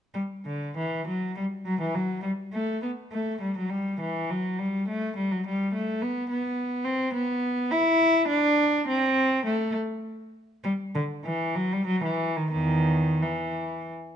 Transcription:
cello
0.14 G3
0.46 D3
0.78 E3
1.08 F#3
1.37 G3
1.66 F#3
1.81 E3
1.95 F#3
2.23 G3
2.53 A3
2.83 B3
3.12 A3
3.41 G3
3.58 F#3
3.70 G3
4.00 E3
4.31 F#3
4.59 G3
4.88 A3
5.16 G3
5.32 F#3
5.47 G3
5.74 A3
6.03 B3
6.30 B3
6.85 C4
7.14 B3
7.71 E4
8.28 D4
8.88 C4
9.46 A3
10.64 G3
10.95 D3
11.25 E3
11.56 F#3
11.73 G3
11.87 F#3
12.04 E3
12.37 D#3
12.53 E2 D#3
13.22 E3

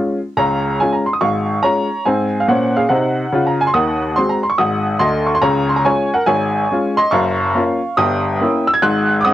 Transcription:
upright piano
Already playing: G#3 C#4 F4
0.37 C#2 C#3 C#5 A#5
0.80 G#3 C#4 F4 G#5
0.92 A#5
1.06 C6
1.13 D#6
1.21 G#1 G#2 F5 C#6
1.62 G#3 C#4 F4 C#5 A#5
2.05 G#2 C4 C5 G#5
2.40 F5
2.48 A#2 C#4 C5 F#5
2.76 G#4 F5
2.89 C3 D#4 C5 F#5
3.32 C#3 F4
3.47 A#5
3.61 G#5
3.67 C6
3.74 D#2 D#3 F#5 D#6
4.16 G#3 C4 F#4 C6
4.30 A#5
4.43 C6
4.50 C#6
4.58 G#1 G#2 F#5 D#6
4.99 D2 D3 D#5 C6
5.27 C#6
5.35 C6
5.42 C#2 C#3 C#5 A#5
5.69 C6
5.76 A#5
5.85 G#3 C#4 F4 C#5 G#5
6.14 A#4 F#5
6.26 G#1 G#2 C#5 G#5
6.71 G#3 C#4 F4
6.97 D#5 C6
7.11 F#1 F#2 F5 C#6
7.55 A#3 C#4 F4
7.97 G1 G2 G5 D#6
8.40 A#3 C#4 E4
8.67 E6
8.73 G#6
8.82 G#1 G#2 C6 F#6
9.21 D6 D#6
9.25 G#3 C4 D#4 F#5

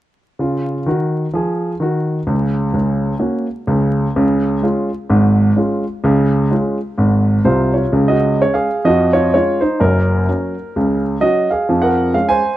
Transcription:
grand piano
0.39 C#3 F4
0.86 D#3 F#4
1.33 F3 G#4
1.80 D#3 F#4
2.27 C#2 C#3
2.74 C#2 C#3
3.19 A#3 C#4 F#4
3.67 C#2 C#3
4.16 C#2 C#3
4.62 G#3 C#4 F4
5.10 G#1 G#2
5.56 G#3 C#4 F4
6.04 C#2 C#3
6.51 G#3 C#4 F4
6.98 G#1 G#2
7.44 C2 C3 F4 C5
7.74 F4 C#5
7.92 C#2 C#3
8.08 F#4 D#5
8.40 G#3 C#4 C#5
8.54 G#4 F5
8.84 F2 F3 F#4 D#5
9.13 F4 C#5
9.33 G#3 C#4 F4 C#5
9.61 D#4 C5
9.80 F#1 F#2 C#4 A#4
10.28 F#3 C#4
10.76 C#2 C#3
11.20 F#3 C#4 F#4 D#5
11.51 G#4 F5
11.69 F2 F3
11.82 A#4 F#5
12.13 G#3 C#4 F5
12.29 C5 G#5

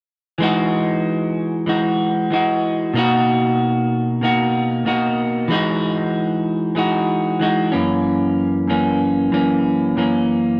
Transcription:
clean electric guitar
0.38 E3 G#3
0.42 D#4 F#4
1.66 E3 G#3 D#4 F#4
2.30 E3 G#3 D#4 F#4
2.93 B2 A#3 D#4
2.99 F#4
4.21 B2 A#3 D#4 F#4
4.85 B2 A#3 D#4 F#4
5.48 E3 G#3 D#4
5.53 F#4
6.75 E3 G#3 D#4 F#4
7.39 E3 G#3 D#4 F#4
7.72 F#2 E3 A#3 C#4
8.67 F#2 E3 A#3 C#4
9.31 F#2 E3 A#3 C#4
9.96 F#2 E3 A#3 C#4

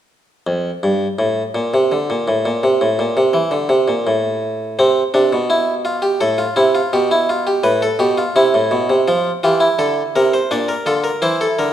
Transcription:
harpsichord
0.47 F2
0.83 G2
1.19 A2
1.55 A#2
1.74 C3
1.92 D3
2.10 A#2
2.28 A2
2.45 A#2
2.63 C3
2.81 A2
2.99 A#2
3.17 C3
3.33 E3
3.51 D3
3.69 C3
3.88 A#2
4.07 A2
4.79 C3 C4
5.14 C3 D4
5.33 B2
5.50 E4
5.85 F4
6.02 G4
6.21 A2 A4
6.38 F4
6.56 C3 E4
6.75 F4
6.93 B2 G4
7.11 E4
7.29 F4
7.47 G4
7.63 A2 B4
7.82 A4
7.99 B2 G4
8.18 F4
8.36 C3 E4
8.54 A2
8.71 B2
8.90 C3
9.08 F3 F4
9.43 E3 F4 G4
9.60 E4
9.79 D3 A4
10.16 C3 A#4
10.34 C5
10.51 A#2 D4 D5
10.69 A#4
10.86 D3 F4 A4
11.04 A#4
11.22 E3 E4 C5
11.41 A4
11.59 D3 A#4

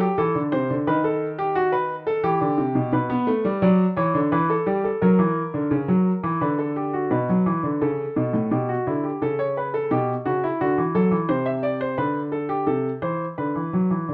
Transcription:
grand piano
0.00 G4
0.18 E3 A4
0.35 D3
0.52 C3 C5
0.70 D3
0.87 D#3 B4
1.04 A4
1.38 G4
1.55 F#4
1.72 B4
2.07 A4
2.23 E3 G4
2.41 D3
2.58 C3
2.75 B2
2.93 B2 B4
3.10 B3
3.27 A3
3.45 G3
3.62 F#3 D5
3.96 E3 C#5
4.14 D3
4.32 E3 B4
4.50 A4
4.66 G3 G4
4.84 A4
5.02 F#3 A#4
5.19 E3
5.54 D3
5.71 C#3
5.88 F#3
6.23 E3
6.41 D3 B4
6.59 A4
6.76 G4
6.93 F#4
7.11 B2 B4
7.29 F#3
7.46 E3
7.63 D3
7.81 C#3 A4
8.16 B2
8.33 A2
8.51 B2 G4
8.69 F#4
8.87 D3 E4
9.04 G4
9.22 C#3 A4
9.39 C#5
9.57 B4
9.74 A4
9.91 B2 G4
10.25 C#3 F#4
10.44 E4
10.61 D3 F#4
10.78 E3
10.95 F#3 A4
11.11 E3
11.29 C3 C5
11.46 E5
11.63 D5
11.81 C5
11.98 D3 B4
12.32 A4
12.49 G4
12.67 C3 A4
13.02 E3 C5
13.38 D3 B4
13.56 E3
13.73 F#3
13.91 E3
14.09 D3

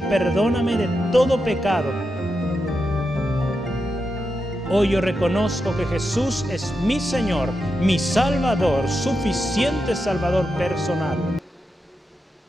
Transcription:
pipe organ
Already playing: A#3 G5
0.23 D#2 D#3
0.47 G2 G3
0.71 F2 F3 A3 F5
0.96 G3
1.19 D#2 D#3 C4
1.44 A#3
1.69 G2 G3 A3 D#5
2.18 F2 F3
2.42 D#2 D#3
2.67 D2 D3 G3 D5
3.16 C2 C3 A3
3.41 A#3
3.66 A#1 A#2 G3 F5
4.16 A3
4.42 A#3
4.65 A1 A2 A3 C4 A4
5.16 G1 G2 A#4
5.40 C5
5.65 A1 A2 G3 F4 D5
6.13 G1 G2 D#4 D#5
6.62 F1 F2 F3 D4 A5
7.11 A1 A2 G5
7.36 F5
7.61 G1 G2 C4 D#5
8.10 F1 F2 D5
8.34 F5
8.59 G1 G2 A#3 D4 G5
9.09 A1 A2 C4
9.34 A#1 A#2
9.58 C2 C3 A#3 F4
9.83 A3
10.07 D2 D3 G3
10.32 F3
10.56 G2 D#3 G3 D#4
11.04 F2 F3
11.29 D#2 D#3

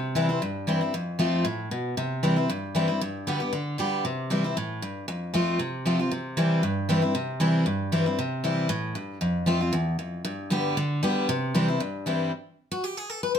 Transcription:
steel-string acoustic guitar
Already playing: C3
0.15 E3 G3 C4 E4
0.29 C4 E4
0.42 G2
0.67 E3 G3 C4 E4
0.81 C4 E4
0.94 F2
1.19 F3 A3 C4 F4
1.45 A2
1.71 B2
1.97 C3
2.23 E3 G3 C4 E4
2.36 C4 E4
2.50 G2
2.75 E3 G3 C4 E4
2.88 C4 E4
3.01 G2
3.27 D3 G3 B3 G4
3.40 B3 G4
3.53 D3
3.78 D3 G3 B3 G4
4.05 C3
4.30 E3 G3 C4 E4
4.44 C4 E4
4.57 A2
4.82 G2
5.08 F2
5.34 F3 A3 C4 F4
5.59 C3
5.86 F3 A3 C4 F4
5.99 C4 F4
6.11 C3
6.37 E3 G3 C4 E4
6.63 G2
6.89 E3 G3 C4 E4
7.02 C4 E4
7.15 C3
7.40 E3 G3 C4 E4
7.66 G2
7.92 E3 G3 C4 E4
8.06 C4 E4
8.19 C3
8.44 E3 G3 C4 E4
8.69 A2
8.95 G2
9.21 F2
9.46 F3 A3 C4 F4
9.61 C4 F4
9.73 E2
9.99 F2
10.25 G2
10.50 D3 G3 B3 G4
10.77 D3
11.03 D3 G3 B3 G4
11.29 C3
11.54 E3 G3 C4 E4
11.68 C4 E4
11.80 G2
12.06 E3 G3 C4 E4
12.71 F#4
12.84 G4
12.97 G#4
13.10 A4
13.23 B4
13.35 C5

